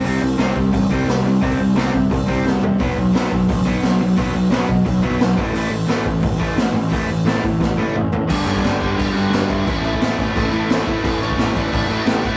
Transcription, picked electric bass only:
\new Staff \with { instrumentName = "Picked electric bass" } { \clef bass \time 4/4 \key a \mixolydian \tempo 4 = 175 c,8 c,8 c,8 c,8 a,,8 c,8 c,8 c,8 | c,8 c,8 c,8 c8 c,8 c,8 c,8 c8 | b,,8 b,,8 b,,8 b,,8 a,,8 b,,8 b,,8 b,,8 | b,,8 b,,8 b,,8 b,8 b,,8 b,,8 b,,8 a,,8 |
a,,8 a,,8 a,,8 a,,8 g,,8 a,,8 a,,8 a,,8 | a,,8 a,,8 a,,8 a,8 a,,8 a,,8 a,,8 a,8 | g,,8 g,,8 g,,8 g,,8 g,,8 g,8 g,,8 g,8 | a,,8 a,,8 a,,8 a,,8 a,,8 a,8 a,,8 a,8 |
a,,8 a,,8 a,,8 a,,8 a,,8 a,8 a,,8 a,8 | }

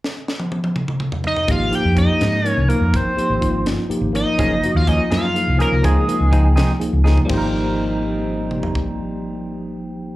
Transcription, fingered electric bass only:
\new Staff \with { instrumentName = "Fingered electric bass" } { \clef bass \time 6/8 \key aes \major \tempo 4. = 83 r2. | aes,,8 r16 f,8 r16 aes,8. c,16 r16 f,16 | aes,,16 r8 aes,,8. g,,16 r8 aes,,8 r16 | ges,,8 r16 ees,8 r16 ges,8. c,16 r16 c,16 |
des,16 r8 des,8. c,16 r8 des,8 r16 | aes,,2.~ | aes,,2. | }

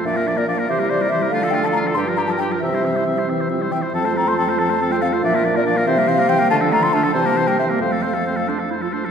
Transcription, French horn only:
\new Staff \with { instrumentName = "French horn" } { \clef bass \time 6/8 \key f \major \tempo 4. = 93 f16 bes16 f16 bes16 f16 bes16 e16 g16 e16 g16 e16 g16 | a16 f16 a16 f16 a16 f16 g16 f16 g16 f16 g16 f16 | e16 g16 e16 g16 e16 g16 e8 f16 g16 e8 | f16 a16 f16 a16 f16 a16 f16 a16 f16 a16 f16 a16 |
f16 bes16 f16 bes16 f16 bes16 e16 g16 e16 g16 e16 g16 | d16 f16 d16 f16 d16 f16 e16 g16 e16 g16 e16 g16 | a16 f16 a16 f16 a16 f16 a16 f16 a16 f16 a16 f16 | }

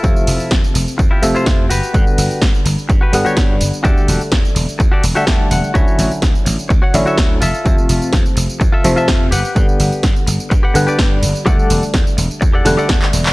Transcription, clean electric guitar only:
\new Staff \with { instrumentName = "Clean electric guitar" } { \time 4/4 \key g \lydian \tempo 4 = 126 <e' f' a'>4 r4 r16 <e' f' g'>16 r16 <e' f' c''>8. <fis' g' b'>8~ | <fis' g' b'>4 r4 r16 <fis' g' b'>16 r16 <fis' g' cis''>8. r8 | <fis' g' a' d''>8. r4. <fis' g' a' d''>16 r16 <fis' g' a' e''>8. fis''8 | <fis' cis'' e''>8. r4. <fis' cis'' fis''>16 r16 <fis' cis'' e''>8. <f' a' e''>8~ |
<f' a' e''>4 r4 r16 <f' a' e''>16 r16 <f' a' e''>8. <g' b' fis''>8~ | <g' b' fis''>4 r4 r16 <g' b' fis''>16 r16 <g' b' d''>8. r8 | <g' a' d'' fis''>8. r4. <g' a' d'' fis''>16 r16 <g' a' d'' fis''>8. r8 | }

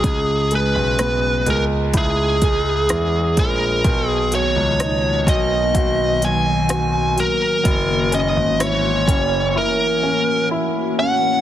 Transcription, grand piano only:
\new Staff \with { instrumentName = "Grand piano" } { \clef bass \time 4/4 \key b \major \tempo 4 = 63 cis,8. b,,8. cis,8 cis,4 e,8 ais,,8 | b,,8. cis,8. b,,8 b,,4. r8 | fis,,8. gis,,8. fis,,8 r2 | }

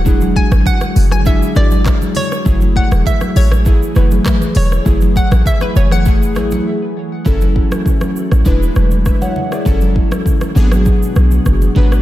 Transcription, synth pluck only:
\new Staff \with { instrumentName = "Synth pluck" } { \time 4/4 \key fis \minor \tempo 4 = 100 fis''8 gis''8 fis''8. gis''16 e''8 d''4 cis''8~ | cis''8 fis''8 e''8 cis''2 cis''8~ | cis''8 fis''8 e''16 b'16 cis''16 fis''4~ fis''16 r4 | r1 |
r1 | }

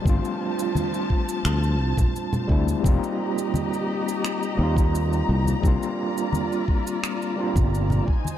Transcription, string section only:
\new Staff \with { instrumentName = "String section" } { \time 4/4 \key c \dorian \tempo 4 = 86 << { a''1 | bes''1~ | bes''2.~ bes''8 aes''8 | } \\ { <f c''>1 | <g' ees''>1 | <f' d''>2.~ <f' d''>8 <ees' c''>8 | } >> }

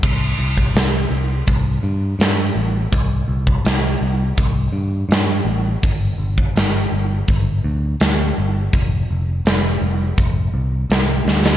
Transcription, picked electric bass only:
\new Staff \with { instrumentName = "Picked electric bass" } { \clef bass \time 4/4 \key g \mixolydian \tempo 4 = 83 c,8 c,8 c,8 c,8 c,8 g,8 g,8 a,,8 | c,8 c,8 c,8 c,8 c,8 g,8 g,8 a,,8 | g,,8 g,,8 g,,8 g,,8 g,,8 d,8 d,8 g,,8 | f,,8 f,,8 f,,8 f,,8 f,,8 c,8 c,8 d,8 | }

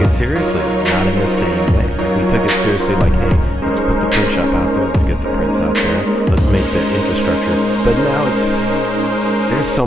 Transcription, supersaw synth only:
\new Staff \with { instrumentName = "Supersaw synth" } { \time 4/4 \key bes \minor \tempo 4 = 147 <ges ees' f' bes' des''>16 r8 <ges ees' f' bes' des''>4. <ges ees' f' bes' des''>16 r16 <ges ees' f' bes' c''>8 <ges ees' f' bes' des''>8. | r8. <ges ees' f' bes' des''>4. <ges ees' f' bes' des''>16 r16 <ges ees' f' bes' c''>8 <ges ees' f' des''>8. | <aes des' ees' bes' c''>16 r8 <aes des' ees' bes' c''>4. <aes des' ees' bes' c''>16 r16 <aes des' ees' bes' c''>8 <aes des' ees' bes' c''>8. | <aes des' ees' bes' c''>16 r8 <aes des' ees' bes' c''>4. <aes des' ees' bes' c''>16 r16 <aes des' ees' bes' c''>8 <aes des' bes' c''>16 <aes des' ees' bes' c''>8~ |
<aes des' ees' bes' c''>1~ | <aes des' ees' bes' c''>1 | }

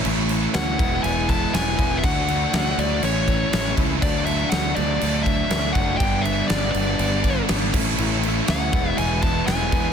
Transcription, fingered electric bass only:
\new Staff \with { instrumentName = "Fingered electric bass" } { \clef bass \time 4/4 \key d \lydian \tempo 4 = 121 a,,4 d,8 e,,8 e,,4 e,,8 e,,8 | d,4 d,8 d,8 a,,4 a,,8 cis,8 | d,4 d,8 d,8 d,4 d,8 fis,,8 | g,,4 g,,8 g,,8 g,,4 gis,,8 a,,8 |
a,,4 d,8 e,,8 e,,4 e,,8 e,8 | }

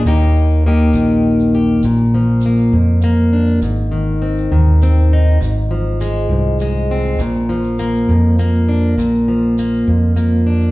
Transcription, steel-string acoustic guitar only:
\new Staff \with { instrumentName = "Steel-string acoustic guitar" } { \time 6/8 \key bes \mixolydian \tempo 4. = 67 << { <bes ees' g'>4 <bes ees' g'>4. g'8 | r4 bes4 bes8 d'8 | r4 c'4 c'8 ees'8 | r4 aes4 aes8 c'8 |
r4 bes4 bes8 d'8 | r4 bes4 bes8 d'8 | } \\ { ees,4. ees4. | bes,8 f4 f,4. | aes,8 ees4 ees4. | aes,8 f4 aes,4. |
bes,8 f4 f,4. | bes,8 f4 f,4. | } >> }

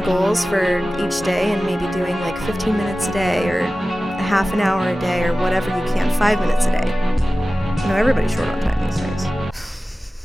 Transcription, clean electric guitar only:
\new Staff \with { instrumentName = "Clean electric guitar" } { \time 4/4 \key fis \minor \tempo 4 = 101 eis8 eis'8 gis'8 cis'8 eis'8 gis'8 cis'8 eis'8 | fis,8 cis'8 fis'8 a8 cis'8 fis'8 a8 cis'8 | b,8 d'8 fis'8 b8 d'8 fis'8 b8 d'8 | fis,8 cis'8 fis'8 a8 cis'8 fis'8 a8 cis'8 | }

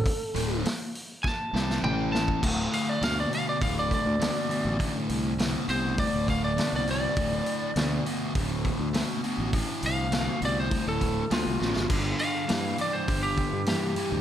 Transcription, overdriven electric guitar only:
\new Staff \with { instrumentName = "Overdriven electric guitar" } { \clef bass \time 4/4 \key d \minor \tempo 4 = 101 r8 <d, a, d>8 r4. <c g c'>8 <a, e a>4 | <d, a,>4 <d, b,>8 <d, b,>8 <d, a,>4 <d, b,>8 <d, b,>8 | <d, a,>4 <d, b,>8 <d, b,>8 <d, a,>4 <d, b,>8 <d, b,>8 | <d, a,>4 <d, b,>8 <d, b,>8 <d, a,>4 <d, b,>8 <d, b,>8 |
<d, a,>4 <d, b,>8 <d, b,>8 <d, a,>4 <d, b,>8 <d, b,>8 | <g, d>4 <g, e>8 <g, e>8 <g, d>4 <g, e>8 <g, e>8 | }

